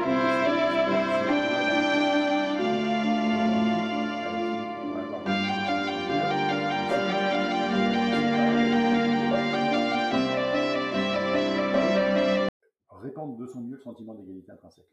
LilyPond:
<<
  \new Staff \with { instrumentName = "Violin section" } { \time 6/8 \key g \dorian \tempo 4. = 49 c''8 d''8 c''8 g''4. | f''2~ f''16 r8. | f''16 g''16 f''16 g''16 f''16 g''16 f''16 g''16 f''16 g''16 f''16 g''16 | f''16 g''16 f''16 g''16 f''16 g''16 f''16 g''16 f''16 g''16 f''16 g''16 |
e''16 d''16 e''16 d''16 e''16 d''16 e''16 d''16 e''16 d''16 e''16 d''16 | }
  \new Staff \with { instrumentName = "Harp" } { \time 6/8 \key g \dorian r2. | r2. | g'4 g'16 bes'8 bes'16 g'16 d''16 f''8 | g'4 g'16 bes'8 bes'16 g'16 d''16 f''8 |
c'4 c'16 e'8 e'16 c'16 g'16 c''8 | }
  \new Staff \with { instrumentName = "String section" } { \time 6/8 \key g \dorian << { d''2.~ | d''2. | d''2.~ | d''2. |
d''2. | } \\ { <g e'>2. | <a f'>2. | <bes f'>2.~ | <bes f'>2. |
<c' e'>2. | } >> }
  \new Staff \with { instrumentName = "Felt piano" } { \time 6/8 \key g \dorian c,8 d'8 g,8 d'8 e'8 d'8 | d,8 d'8 a,8 d'8 f'8 d'8 | g,8 d'8 d8 d'8 d''8 d'8 | g,8 d8 d'8 d8 d''8 d'8 |
c,8 d'8 g,8 d'8 d''8 d'8 | }
  \new Staff \with { instrumentName = "Cello" } { \time 6/8 \key g \dorian e'4. d'4. | a2~ a8 r8 | r4. g4. | bes2. |
r4. g4. | }
>>